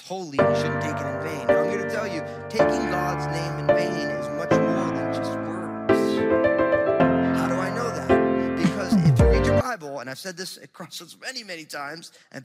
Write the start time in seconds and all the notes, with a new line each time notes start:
0.39 G1 G2 A#3 D4 G4 D5
1.49 A#3 D4 G4 D5
2.59 D2 D3 A3 D4 F4 D5
3.69 A3 D4 F4 D5
4.51 A1 A2 A3 C4 E4 C5
5.89 A3 C4 E4 G4
6.17 C4 A4
6.30 E4 C5
6.44 D5
6.58 E4 C5
6.72 D5
6.86 G4 E5
7.00 F1 F2 A3 C4 F4 C5
8.09 A3 C4 F4 G4
8.64 snare
8.92 mid tom
9.05 floor tom
9.19 G1 G2 D3 A#3 D4 G4 A#4 D5, kick, closed hi-hat
9.33 A#3 D4 G4 C5
9.47 D5, closed hi-hat